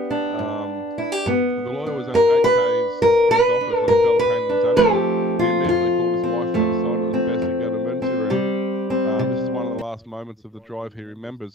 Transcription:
0.00 1.24 B3 medium
0.00 0.98 G4 medium
0.10 1.24 D4 medium
0.39 0.91 G2 medium
0.98 1.12 E4 medium
1.12 1.27 G4 soft
1.26 1.79 G2 medium
1.26 4.75 B3 medium
1.86 3.60 D4 soft
2.14 2.67 G2 medium
2.14 2.44 A#4 loud
2.44 3.02 B4 loud
3.02 3.55 G2 medium
3.02 3.30 A#4 loud
3.31 3.77 B4 loud
3.61 4.48 D4 soft
3.77 3.87 A4 loud
3.88 4.42 G2 medium
3.88 4.18 A#4 medium
4.19 4.76 B4 loud
4.49 4.75 D4 soft
4.76 5.30 F2 medium
4.76 8.27 F3 medium
4.76 6.53 A3 medium
4.76 6.23 C4 medium
4.76 5.36 G4 loud
5.39 5.67 F4 medium
5.64 6.18 F2 medium
5.69 8.32 F4 medium
6.23 7.13 C4 soft
6.54 7.07 F2 medium
6.54 8.27 A3 medium
7.14 8.02 C4 soft
7.42 7.95 F2 medium
8.02 8.90 C4 soft
8.30 8.83 C3 medium
8.30 9.82 G3 medium
8.90 9.77 C4 medium
9.19 9.72 C3 medium
9.78 9.82 C4 soft

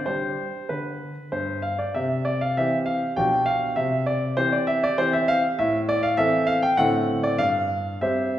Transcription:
0.06 0.50 G3 soft
0.06 0.57 D4 soft
0.06 0.56 G4 soft
0.06 0.69 C5 medium
0.69 1.14 D3 soft
0.69 1.60 B4 medium
1.32 1.76 G2 soft
1.32 1.60 C5 medium
1.62 1.79 F5 medium
1.79 1.94 D5 medium
1.95 2.55 C3 soft
1.95 2.22 E5 medium
2.25 2.41 D5 medium
2.41 2.57 F5 medium
2.57 3.01 E3 soft
2.57 3.01 C4 soft
2.57 3.02 G4 soft
2.57 2.75 E5 medium
2.86 3.17 F5 medium
3.16 3.76 B2 soft
3.16 3.74 F3 soft
3.16 3.74 D4 soft
3.16 3.74 G4 soft
3.16 3.47 G5 medium
3.46 3.77 F5 medium
3.76 4.36 C3 soft
3.76 4.04 E5 medium
4.06 4.34 D5 medium
4.37 4.81 E3 soft
4.37 4.81 C4 soft
4.37 4.81 G4 soft
4.37 4.52 C5 medium
4.52 4.68 D5 medium
4.67 4.83 E5 medium
4.83 4.98 D5 medium
4.98 5.41 E3 soft
4.98 5.42 C4 soft
4.98 5.42 G4 soft
4.98 5.13 C5 medium
5.13 5.28 E5 medium
5.28 5.46 F5 medium
5.59 6.16 A2 medium
5.59 5.76 E5 medium
5.89 6.03 D5 medium
6.03 6.18 F5 medium
6.17 6.62 E3 soft
6.17 6.62 C4 soft
6.17 6.62 A4 medium
6.17 6.45 E5 medium
6.47 6.63 F5 medium
6.62 6.78 G5 medium
6.77 7.38 A2 medium
6.77 7.36 D3 soft
6.77 7.36 C4 soft
6.77 7.36 A4 soft
6.77 7.20 F#5 medium
7.23 7.39 D5 medium
7.38 8.00 G2 soft
7.38 7.97 F5 medium
8.01 8.38 G3 soft
8.01 8.38 C4 soft
8.01 8.38 C5 soft
8.01 8.38 E5 medium

